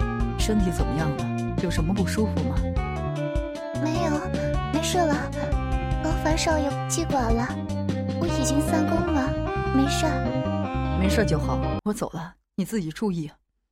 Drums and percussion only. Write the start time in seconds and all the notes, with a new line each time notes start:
0.00 kick, closed hi-hat
0.20 kick, closed hi-hat
0.40 kick, snare, closed hi-hat
0.60 kick, closed hi-hat
0.79 kick, snare, closed hi-hat
0.99 snare, closed hi-hat
1.19 closed hi-hat
1.38 closed hi-hat
1.58 snare, closed hi-hat
1.78 kick, closed hi-hat
1.97 closed hi-hat
2.17 closed hi-hat
2.37 snare, closed hi-hat
2.57 kick, closed hi-hat
2.76 kick, closed hi-hat
2.96 closed hi-hat
3.16 closed hi-hat
3.35 kick, closed hi-hat
3.55 closed hi-hat
3.75 closed hi-hat
3.95 closed hi-hat
4.14 closed hi-hat
4.34 snare, closed hi-hat
4.54 kick, closed hi-hat
4.74 snare, closed hi-hat
4.93 snare, closed hi-hat
5.13 snare, closed hi-hat
5.33 closed hi-hat
5.52 kick, closed hi-hat
5.72 kick, closed hi-hat
5.91 kick, closed hi-hat
6.11 kick, closed hi-hat
6.31 kick, closed hi-hat
6.51 closed hi-hat
6.70 closed hi-hat
6.90 closed hi-hat
7.10 snare, closed hi-hat
7.30 kick, closed hi-hat
7.50 closed hi-hat
7.69 closed hi-hat
7.89 snare, closed hi-hat
8.09 snare
8.22 snare